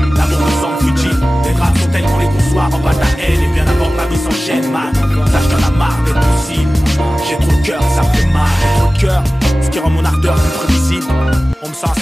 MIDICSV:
0, 0, Header, 1, 5, 480
1, 0, Start_track
1, 0, Key_signature, -3, "minor"
1, 0, Tempo, 823158
1, 1425, Time_signature, 4, 2, 24, 8
1, 6725, End_track
2, 0, Start_track
2, 0, Title_t, "Clean electric guitar"
2, 0, Program_c, 0, 27
2, 231, Note_on_c, 0, 62, 80
2, 235, Note_on_c, 0, 65, 90
2, 238, Note_on_c, 0, 70, 100
2, 368, Note_off_c, 0, 62, 0
2, 370, Note_off_c, 0, 65, 0
2, 372, Note_off_c, 0, 70, 0
2, 383, Note_on_c, 0, 70, 68
2, 386, Note_on_c, 0, 65, 62
2, 387, Note_on_c, 0, 62, 58
2, 443, Note_off_c, 0, 70, 0
2, 445, Note_off_c, 0, 62, 0
2, 445, Note_off_c, 0, 65, 0
2, 708, Note_on_c, 0, 62, 76
2, 712, Note_on_c, 0, 65, 87
2, 714, Note_on_c, 0, 70, 91
2, 847, Note_off_c, 0, 62, 0
2, 849, Note_off_c, 0, 65, 0
2, 850, Note_off_c, 0, 70, 0
2, 1184, Note_on_c, 0, 62, 97
2, 1188, Note_on_c, 0, 65, 101
2, 1191, Note_on_c, 0, 70, 94
2, 1325, Note_off_c, 0, 62, 0
2, 1327, Note_off_c, 0, 65, 0
2, 1328, Note_off_c, 0, 70, 0
2, 1664, Note_on_c, 0, 63, 79
2, 1669, Note_on_c, 0, 67, 91
2, 1673, Note_on_c, 0, 72, 95
2, 1805, Note_off_c, 0, 63, 0
2, 1807, Note_off_c, 0, 67, 0
2, 1809, Note_off_c, 0, 72, 0
2, 2148, Note_on_c, 0, 63, 84
2, 2152, Note_on_c, 0, 67, 90
2, 2153, Note_on_c, 0, 72, 97
2, 2286, Note_off_c, 0, 63, 0
2, 2289, Note_off_c, 0, 67, 0
2, 2289, Note_off_c, 0, 72, 0
2, 2301, Note_on_c, 0, 72, 72
2, 2305, Note_on_c, 0, 67, 61
2, 2309, Note_on_c, 0, 63, 60
2, 2362, Note_off_c, 0, 72, 0
2, 2364, Note_off_c, 0, 67, 0
2, 2366, Note_off_c, 0, 63, 0
2, 2625, Note_on_c, 0, 63, 86
2, 2629, Note_on_c, 0, 67, 81
2, 2632, Note_on_c, 0, 72, 87
2, 2765, Note_off_c, 0, 63, 0
2, 2767, Note_off_c, 0, 67, 0
2, 2769, Note_off_c, 0, 72, 0
2, 3109, Note_on_c, 0, 63, 95
2, 3113, Note_on_c, 0, 67, 94
2, 3116, Note_on_c, 0, 72, 111
2, 3247, Note_off_c, 0, 63, 0
2, 3249, Note_off_c, 0, 67, 0
2, 3250, Note_off_c, 0, 72, 0
2, 3587, Note_on_c, 0, 62, 79
2, 3590, Note_on_c, 0, 65, 80
2, 3592, Note_on_c, 0, 70, 78
2, 3726, Note_off_c, 0, 62, 0
2, 3727, Note_off_c, 0, 65, 0
2, 3728, Note_off_c, 0, 70, 0
2, 4070, Note_on_c, 0, 62, 74
2, 4074, Note_on_c, 0, 65, 89
2, 4077, Note_on_c, 0, 70, 97
2, 4207, Note_off_c, 0, 62, 0
2, 4209, Note_off_c, 0, 65, 0
2, 4211, Note_off_c, 0, 70, 0
2, 4223, Note_on_c, 0, 70, 70
2, 4226, Note_on_c, 0, 65, 62
2, 4229, Note_on_c, 0, 62, 57
2, 4282, Note_off_c, 0, 70, 0
2, 4284, Note_off_c, 0, 65, 0
2, 4285, Note_off_c, 0, 62, 0
2, 4545, Note_on_c, 0, 62, 88
2, 4549, Note_on_c, 0, 65, 91
2, 4551, Note_on_c, 0, 70, 89
2, 4684, Note_off_c, 0, 62, 0
2, 4687, Note_off_c, 0, 65, 0
2, 4687, Note_off_c, 0, 70, 0
2, 5021, Note_on_c, 0, 62, 96
2, 5027, Note_on_c, 0, 65, 90
2, 5028, Note_on_c, 0, 70, 105
2, 5162, Note_off_c, 0, 62, 0
2, 5165, Note_off_c, 0, 65, 0
2, 5166, Note_off_c, 0, 70, 0
2, 5504, Note_on_c, 0, 63, 90
2, 5507, Note_on_c, 0, 67, 91
2, 5511, Note_on_c, 0, 72, 94
2, 5644, Note_off_c, 0, 63, 0
2, 5645, Note_off_c, 0, 67, 0
2, 5647, Note_off_c, 0, 72, 0
2, 5985, Note_on_c, 0, 63, 84
2, 5990, Note_on_c, 0, 67, 92
2, 5992, Note_on_c, 0, 72, 107
2, 6124, Note_off_c, 0, 63, 0
2, 6126, Note_off_c, 0, 67, 0
2, 6128, Note_off_c, 0, 72, 0
2, 6136, Note_on_c, 0, 72, 69
2, 6141, Note_on_c, 0, 67, 69
2, 6146, Note_on_c, 0, 63, 59
2, 6199, Note_off_c, 0, 72, 0
2, 6201, Note_off_c, 0, 67, 0
2, 6203, Note_off_c, 0, 63, 0
2, 6463, Note_on_c, 0, 63, 69
2, 6468, Note_on_c, 0, 67, 91
2, 6472, Note_on_c, 0, 72, 88
2, 6603, Note_off_c, 0, 63, 0
2, 6606, Note_off_c, 0, 67, 0
2, 6607, Note_off_c, 0, 72, 0
2, 6725, End_track
3, 0, Start_track
3, 0, Title_t, "Kalimba"
3, 0, Program_c, 1, 108
3, 0, Note_on_c, 1, 63, 91
3, 209, Note_off_c, 1, 63, 0
3, 235, Note_on_c, 1, 62, 98
3, 454, Note_off_c, 1, 62, 0
3, 475, Note_on_c, 1, 60, 101
3, 694, Note_off_c, 1, 60, 0
3, 716, Note_on_c, 1, 58, 86
3, 948, Note_off_c, 1, 58, 0
3, 955, Note_on_c, 1, 58, 79
3, 1173, Note_off_c, 1, 58, 0
3, 1194, Note_on_c, 1, 62, 99
3, 1434, Note_on_c, 1, 63, 97
3, 1436, Note_off_c, 1, 62, 0
3, 1914, Note_on_c, 1, 65, 103
3, 1924, Note_off_c, 1, 63, 0
3, 2133, Note_off_c, 1, 65, 0
3, 2157, Note_on_c, 1, 65, 98
3, 2395, Note_on_c, 1, 63, 110
3, 2398, Note_off_c, 1, 65, 0
3, 2637, Note_off_c, 1, 63, 0
3, 2637, Note_on_c, 1, 60, 85
3, 2742, Note_off_c, 1, 60, 0
3, 2880, Note_on_c, 1, 58, 86
3, 3117, Note_on_c, 1, 62, 103
3, 3119, Note_off_c, 1, 58, 0
3, 3835, Note_on_c, 1, 63, 89
3, 3852, Note_off_c, 1, 62, 0
3, 4076, Note_off_c, 1, 63, 0
3, 4077, Note_on_c, 1, 65, 99
3, 4294, Note_off_c, 1, 65, 0
3, 4315, Note_on_c, 1, 62, 76
3, 5006, Note_off_c, 1, 62, 0
3, 5516, Note_on_c, 1, 62, 89
3, 5652, Note_off_c, 1, 62, 0
3, 5667, Note_on_c, 1, 63, 91
3, 5743, Note_off_c, 1, 63, 0
3, 5754, Note_on_c, 1, 58, 90
3, 6205, Note_off_c, 1, 58, 0
3, 6233, Note_on_c, 1, 60, 84
3, 6684, Note_off_c, 1, 60, 0
3, 6725, End_track
4, 0, Start_track
4, 0, Title_t, "Fingered electric bass"
4, 0, Program_c, 2, 33
4, 0, Note_on_c, 2, 38, 81
4, 340, Note_off_c, 2, 38, 0
4, 471, Note_on_c, 2, 38, 88
4, 605, Note_off_c, 2, 38, 0
4, 710, Note_on_c, 2, 36, 93
4, 845, Note_off_c, 2, 36, 0
4, 862, Note_on_c, 2, 34, 96
4, 939, Note_off_c, 2, 34, 0
4, 949, Note_on_c, 2, 41, 83
4, 1163, Note_off_c, 2, 41, 0
4, 1189, Note_on_c, 2, 31, 87
4, 1428, Note_off_c, 2, 31, 0
4, 1428, Note_on_c, 2, 36, 105
4, 1642, Note_off_c, 2, 36, 0
4, 1670, Note_on_c, 2, 36, 88
4, 1804, Note_off_c, 2, 36, 0
4, 1911, Note_on_c, 2, 39, 82
4, 2261, Note_off_c, 2, 39, 0
4, 2871, Note_on_c, 2, 31, 102
4, 3083, Note_off_c, 2, 31, 0
4, 3111, Note_on_c, 2, 29, 90
4, 3323, Note_off_c, 2, 29, 0
4, 3351, Note_on_c, 2, 34, 93
4, 3563, Note_off_c, 2, 34, 0
4, 3590, Note_on_c, 2, 34, 88
4, 3724, Note_off_c, 2, 34, 0
4, 3830, Note_on_c, 2, 38, 90
4, 4180, Note_off_c, 2, 38, 0
4, 4309, Note_on_c, 2, 38, 95
4, 4443, Note_off_c, 2, 38, 0
4, 4550, Note_on_c, 2, 36, 92
4, 4684, Note_off_c, 2, 36, 0
4, 4701, Note_on_c, 2, 34, 84
4, 4777, Note_off_c, 2, 34, 0
4, 4792, Note_on_c, 2, 41, 89
4, 5003, Note_off_c, 2, 41, 0
4, 5030, Note_on_c, 2, 31, 86
4, 5266, Note_off_c, 2, 31, 0
4, 5266, Note_on_c, 2, 36, 89
4, 5480, Note_off_c, 2, 36, 0
4, 5507, Note_on_c, 2, 36, 92
4, 5642, Note_off_c, 2, 36, 0
4, 5747, Note_on_c, 2, 39, 93
4, 6098, Note_off_c, 2, 39, 0
4, 6227, Note_on_c, 2, 39, 94
4, 6362, Note_off_c, 2, 39, 0
4, 6469, Note_on_c, 2, 38, 88
4, 6603, Note_off_c, 2, 38, 0
4, 6618, Note_on_c, 2, 36, 86
4, 6695, Note_off_c, 2, 36, 0
4, 6705, Note_on_c, 2, 31, 88
4, 6725, Note_off_c, 2, 31, 0
4, 6725, End_track
5, 0, Start_track
5, 0, Title_t, "Muted clean electric guitar strokes"
5, 861, Note_on_c, 9, 29, 57
5, 919, Note_off_c, 9, 29, 0
5, 2783, Note_on_c, 9, 29, 42
5, 2841, Note_off_c, 9, 29, 0
5, 4698, Note_on_c, 9, 29, 52
5, 4757, Note_off_c, 9, 29, 0
5, 6618, Note_on_c, 9, 29, 39
5, 6676, Note_off_c, 9, 29, 0
5, 6725, End_track
0, 0, End_of_file